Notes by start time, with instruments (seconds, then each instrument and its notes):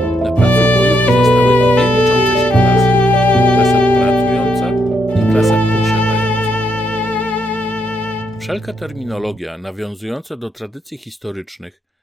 Already playing: felt piano A1 E2 E4 C5 E5
0.03 felt piano E4
0.21 felt piano E5
0.38 felt piano B1, violin D5
0.56 felt piano A4
0.73 felt piano G4
0.91 felt piano D5
1.08 felt piano B2, violin B4
1.25 felt piano A4
1.43 felt piano G4
1.61 felt piano D5
1.78 violin A4
1.96 felt piano A4
2.15 felt piano G4
2.35 felt piano D5
2.54 felt piano B1, violin G4
2.74 felt piano A4
2.94 felt piano G4
3.14 felt piano D5
3.35 felt piano B2
3.56 felt piano A4
3.77 felt piano G4
3.99 felt piano D5
4.44 felt piano A4
4.68 felt piano G4
4.91 felt piano D5
5.14 felt piano A1, violin A4
5.22 felt piano A2
5.28 felt piano E4
5.35 felt piano A4
5.42 felt piano C5
5.50 felt piano A5